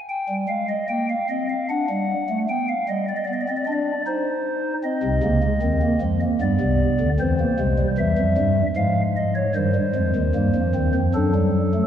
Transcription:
0.09 G5
0.29 G3
0.48 G#3 F5
0.68 D#5
0.89 A#3 G5
1.09 F5
1.29 C4 D#5
1.49 F5
1.70 D4 F#5
1.89 G3
2.29 A3
2.49 B3 G5
2.68 F5
2.89 G3 D#5
3.09 D5
3.16 D#5
3.24 B3 D5
3.33 D#5
3.41 D5
3.48 C4 D#5
3.56 D5
3.65 D4 D#5
3.72 D5
4.07 D#4 C5
4.84 C4 D#5
5.03 C2 C3
5.23 C#2 C#3 A#3
5.43 G#3
5.62 D#2 D#3 C4
5.82 A#3
6.01 F2 F3 G#3
6.21 A#3
6.41 G2 G3 B3 D5
6.61 C2 C3
7.00 D2 D3
7.20 E2 E3 C4 C5
7.40 A#3
7.60 C2 C3 G#3
7.79 G3
7.98 E2 E3 E5
8.18 F2 F3
8.38 G2 G3
8.76 G#2 F3 G#3 F5
9.16 D#5
9.36 C#5
9.55 G2 D#3 G3 C5
9.75 G3
9.95 F2 F3 G#3
10.16 D#2 D#3
10.35 G2 G3 A#3
10.55 F2 F3
10.75 D#2 D#3 C4
10.95 F2 F3
11.14 F#2 F#3 D4 A4
11.35 G3
11.74 A3

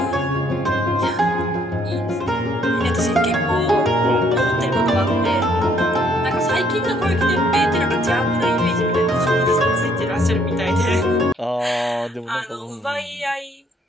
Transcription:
Already playing: C4 C#4
0.00 F4
0.13 C#3 C#5
0.34 G#3 C#4 F4
0.50 C4 C#4 F4
0.65 G#2 C5
0.85 C4 C#4 F4
1.02 C4 C#4 F4 A#4
1.19 F3 G#4
1.38 C4 C#4 F4
1.55 C4 C#4 F4
1.72 G#2
1.91 C4 C#4 F4
2.08 C4 C#4 F4
2.20 C5
2.26 A#2 A#4
2.45 A#3 C#4 G#4
2.62 A#3 C#4 G#4 C5
2.79 F2 C#5
2.97 A#3 C#4 G#4 D#5
3.15 A#3 C#4 G#4 F5
3.32 D#3 C#5
3.50 C#4 D#4 F#4
3.67 C#4 D#4 F#4 G#4
3.86 A#2 A#4
4.04 C#4 D#4 F#4
4.21 C#4 D#4 F#4
4.31 D5
4.37 C3 C5
4.57 A#3 C4 E4
4.72 A#3 C4 E4 A#4
4.88 G2 D5
5.07 A#3 C4 E4 C5
5.25 A#3 C4 E4 A#4
5.42 F2 A4
5.62 A3 D#4 F4 A#4
5.78 A3 D#4 F4 C5
5.95 C3 A4
6.16 A3 D#4 F4
6.31 A3 D#4 F4 A4
6.49 A#2 C5
6.69 A#3 C#4 G#4
6.84 A#3 C#4 G#4 A#4
7.02 F2 C#5
7.20 A#3 C#4 G#4 C5
7.36 A#3 C#4 G#4 A#4
7.53 D#3 G#4
7.73 A#3 D#4 F4 A#4
7.90 A#3 D#4 F4 A#4
8.07 A#2 C5
8.26 A#3 D#4 F4
8.42 A#3 D#4 F4 A#4
8.58 F3 C5
8.78 D#4 F4 A4
8.94 D#4 F4 A4 C#5
9.08 C3 D#5
9.27 D#4 F4 A4 C5
9.46 D#4 F4 A4
9.58 C#5 D#5
9.64 A#2
9.82 C#4 G#4 A#4
9.99 C#4 G#4 A#4
10.16 F2
10.34 C#4 G#4 A#4
10.51 C#4 G#4 A#4
10.67 F#2 A#4
10.87 A#3 D#4 F#4
11.02 A#3 D#4 F#4 C5
11.20 C#3 C#5

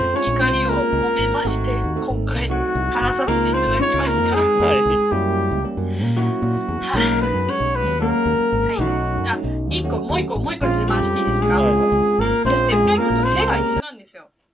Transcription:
Already playing: C4 C5
0.01 F2
0.13 G#3 C4 C#4 F4 C#5
0.27 A#1
0.41 C4 C5
0.53 C#2
0.65 G#3 A#3 C4 C#4 F4
0.69 A#4
0.93 C#2
1.06 muted fingered electric bass stroke
1.19 G#1
1.32 muted fingered electric bass stroke
1.43 G#1 F#3 A3 C4 D#4 F#4
1.47 F#4
1.84 D#2
1.96 A3 C4 D#4 A4
2.10 G#1
2.36 C2
2.48 F#3 A3 C4 D#4 F#4
2.75 C2
2.89 muted fingered electric bass stroke
3.02 F#1
3.15 muted fingered electric bass stroke
3.27 C#2 G#3 A#3 C4 D#4 F4 A#4
3.53 C4 C5
3.67 G#1
3.79 G#3 C4 C#4 D#4 F4 C#5
3.94 C#2
4.07 A#3 A#4
4.20 F2
4.33 G#3 C4 D#4 G#4
4.60 F2
4.73 muted fingered electric bass stroke
4.86 C2
4.99 muted fingered electric bass stroke
5.11 F#2 G3 A#3 C#4 E4 G4
5.51 C#2
5.63 G3 A#3 C#4 G4
5.77 F#2
6.03 A#2
6.16 F#3 A#3 C#4 E4 F#4
6.42 A#2
6.56 muted fingered electric bass stroke
6.68 E2
6.82 muted fingered electric bass stroke
6.94 B1 F#3 G#3 A#3 C#4 D#4 A#4
7.22 B3 B4
7.34 F#2
7.47 F#3 G#3 C#4 F#4 C#5
7.60 B1
7.74 B3 B4
7.86 D#2
7.99 F#3 G#3 A#3 C#4 F#4 A#4
8.26 D#2
8.39 muted fingered electric bass stroke
8.52 G#1
8.66 muted fingered electric bass stroke
8.78 B1 F#3 A3 C#4 D#4 F#4
9.17 F#2
9.32 F#3 A3 C#4 D#4
9.44 B1
9.71 D#2
9.83 F#3 A3 C#4 F#4
10.10 D#2
10.22 muted fingered electric bass stroke
10.35 A1
10.61 A#1 F3 G#3 C4 C#4 F4
10.88 G3 G4
11.01 F2
11.14 G#3 C4 C#4 F4
11.27 A#1
11.41 G#3 G#4
11.54 C#2
11.67 G#3 C4 C#4 F4
11.92 C#2
12.06 muted fingered electric bass stroke
12.18 G#1 A#3 A#4
12.32 muted fingered electric bass stroke
12.45 A#1 G#3 C4 C#4 F4 C5
12.71 G#3 G#4
12.84 F2
12.97 G#3 A#3 C4 C#4 F4 A#4
13.10 A#1
13.24 C4 C5
13.36 C#2
13.49 G#3 A#3 C4 C#4 G4 A#4
13.76 C#2

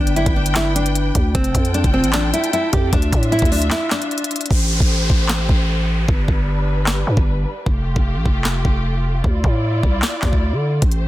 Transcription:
Already playing: G1 D4 B4 G5
0.07 closed hi-hat
0.16 E4, closed hi-hat
0.26 G1, kick, closed hi-hat
0.36 D4
0.46 closed hi-hat
0.55 E4, snare, clap, closed hi-hat
0.76 D4, closed hi-hat
0.86 closed hi-hat
0.95 closed hi-hat
1.15 D2, kick, closed hi-hat
1.35 F1 C4 F4 A4 G5, kick, closed hi-hat
1.44 closed hi-hat
1.55 F2, kick, closed hi-hat
1.65 closed hi-hat
1.74 D4, closed hi-hat
1.84 F1, kick, closed hi-hat
1.94 C4
2.04 A1, closed hi-hat
2.13 D4, snare, clap, closed hi-hat
2.33 E4, closed hi-hat
2.44 closed hi-hat
2.53 E4, closed hi-hat
2.73 F2 G4, kick, closed hi-hat
2.93 D2 D4 F4 E5, kick, closed hi-hat
3.02 closed hi-hat
3.13 A2, kick, closed hi-hat
3.23 closed hi-hat
3.32 E4, closed hi-hat
3.39 D2, kick, closed hi-hat
3.45 closed hi-hat
3.52 D4, open hi-hat
3.62 closed hi-hat
3.71 E4, snare, clap, closed hi-hat
3.91 D4, snare, clap, closed hi-hat
4.02 closed hi-hat
4.11 closed hi-hat
4.18 closed hi-hat
4.24 closed hi-hat
4.31 closed hi-hat
4.36 closed hi-hat
4.41 closed hi-hat
4.46 closed hi-hat
4.51 A1 A3 G4 C5, kick, downlifter
4.80 A1, kick
5.10 A1, kick
5.29 snare, clap
5.49 A1, kick
6.08 G1 G3 D4 B4, kick
6.28 G1, kick
6.87 snare, clap
7.07 G2
7.17 G1, kick
7.66 F1 A3 F4 G4, kick
7.96 F1, kick
8.16 A1
8.26 F1, kick
8.44 snare, clap
8.65 F1, kick
9.24 D2 E4 F4 D5, kick
9.44 A2, kick
9.83 C2, kick
10.02 snare, clap
10.22 D2, kick, snare, clap
10.33 kick
10.52 D3
10.82 A1 A3 G4 C5, kick, closed hi-hat
10.92 closed hi-hat

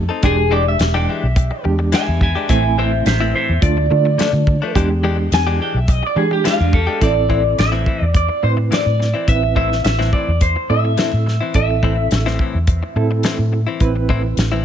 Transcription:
0.09 C4 D#4 A4
0.23 E1 E3 G#3 D4 G4 G#4, kick, closed hi-hat
0.38 muted clean electric guitar stroke
0.51 E3 G#3 D4 G4 D5
0.68 E5
0.79 E1, snare, closed hi-hat
0.94 E3 G#3 D4 G4 G5
1.08 E3 G#3 D4 G4 E5
1.23 B1
1.36 muted clean electric guitar stroke, kick, closed hi-hat
1.51 muted clean electric guitar stroke
1.64 E2 G#3 D4 G4, muted clean electric guitar stroke
1.79 muted clean electric guitar stroke
1.92 E3 G#3 D4 G4 E5 G#5, snare, closed hi-hat
2.08 E2, muted clean electric guitar stroke
2.21 E5 G#5, muted clean electric guitar stroke, kick
2.35 G#3 D4 G4
2.49 A1 A2 E3 A3 C4 E4 E5 G#5, kick, closed hi-hat
2.65 muted clean electric guitar stroke
2.78 A2 E3 C4 E4 C5 E5
2.93 muted clean electric guitar stroke
3.06 A1 C5 E5, snare, closed hi-hat
3.20 A2 E3 C4 E4
3.34 A2 E3 C4 E4 C5 E5
3.49 E2
3.62 D2 A3 D4 F4 D5, muted clean electric guitar stroke, kick, closed hi-hat
3.77 muted clean electric guitar stroke
3.90 D3 A3 D4 F4, muted clean electric guitar stroke
4.05 muted clean electric guitar stroke
4.18 D3 F3 A3 D4, snare, closed hi-hat
4.33 D3, muted clean electric guitar stroke
4.47 muted clean electric guitar stroke, kick
4.62 F3 A3 D4
4.75 E2 E3 G#3 D4 G4, kick, closed hi-hat
4.90 muted clean electric guitar stroke
5.03 E3 G#3 D4 G4
5.32 E2 G#5, snare, closed hi-hat
5.47 E3 G#3 D4 G4
5.60 E3 G#3 D4 G4 G5
5.74 B1 E5
5.88 D#5, muted clean electric guitar stroke, kick, closed hi-hat
6.03 D5, muted clean electric guitar stroke
6.16 E3 G#3 D4 G4 G#4, muted clean electric guitar stroke
6.31 G4, muted clean electric guitar stroke
6.44 E3 G#3 D4 E4 G4 F5, snare, closed hi-hat
6.60 E2 D4, muted clean electric guitar stroke
6.73 A4, muted clean electric guitar stroke, kick
6.87 G#3 D4 G4
7.00 A1 A2 E3 C4 E4 A4 D5, kick, closed hi-hat
7.29 A2 E3 C4 E4, kick
7.44 muted clean electric guitar stroke
7.58 A1 E5, snare, closed hi-hat
7.72 A2 E3 C4 E4
7.85 A2 E3 C4 E4, kick
8.01 E2 D5
8.14 D5, muted clean electric guitar stroke, kick, closed hi-hat
8.29 muted clean electric guitar stroke
8.43 A2 C4 E4 B4 C5, muted clean electric guitar stroke
8.57 muted clean electric guitar stroke
8.71 A2 E3 C4 E4 D5, snare, closed hi-hat
8.86 A2, muted clean electric guitar stroke
8.99 muted clean electric guitar stroke, snare
9.14 E3 C4 E4
9.28 A1 C4 E4 B4 E5, kick, closed hi-hat
9.43 muted clean electric guitar stroke
9.56 A2 E3 C4 E4 E5, kick
9.71 muted clean electric guitar stroke, snare
9.84 A1 E5, snare, closed hi-hat
9.99 A2 E3 C4 E4, snare
10.13 A2 E3 C4 E4 D5, kick
10.28 E2
10.41 C5, muted clean electric guitar stroke, kick, closed hi-hat
10.56 muted clean electric guitar stroke
10.70 A2 C4 E4 A4 E5, muted clean electric guitar stroke
10.85 muted clean electric guitar stroke
10.97 A2 E3 C4 E4, snare, closed hi-hat
11.13 A2
11.26 muted clean electric guitar stroke, snare
11.41 E3 C4 E4
11.54 A1 C4 E4 A4 E5, kick, closed hi-hat
11.69 muted clean electric guitar stroke
11.83 A2 E3 C4 E4, kick
11.98 muted clean electric guitar stroke
12.11 A1, snare, closed hi-hat
12.26 A2 E3 C4 E4, snare
12.39 A2 E3 C4 E4, kick
12.54 E2
12.67 muted clean electric guitar stroke, kick, closed hi-hat
12.83 muted clean electric guitar stroke
12.96 A2 C4 E4 A4, muted clean electric guitar stroke
13.11 muted clean electric guitar stroke
13.23 A2 E3 C4 E4, snare, closed hi-hat
13.39 A2, muted clean electric guitar stroke
13.52 muted clean electric guitar stroke
13.67 E3 C4 E4
13.80 A1 C4 E4 B4, kick, closed hi-hat
13.96 muted clean electric guitar stroke
14.09 A2 E3 C4 E4, kick
14.23 muted clean electric guitar stroke
14.37 A1, snare, closed hi-hat
14.52 A2 E3 C4 E4

